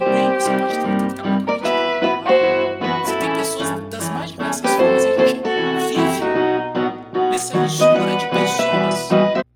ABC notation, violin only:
X:1
M:4/4
L:1/8
Q:"Swing" 1/4=153
K:Cm
V:1 name="Violin"
G6 z B | [K:Em] B2 B F2 z F E- | E z6 G | A2 A F2 z E ^D- |
^D z6 B | B2 B B2 z B c |]